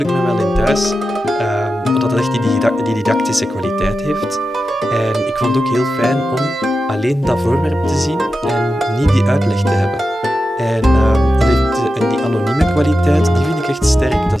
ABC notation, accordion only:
X:1
M:3/4
L:1/8
Q:1/4=100
K:Fm
V:1 name="Accordion"
G4 A2 | B6 | =d6 | c4- c z |
B4 A2 | =B2 B =A3 | G6 | F4 E2 |]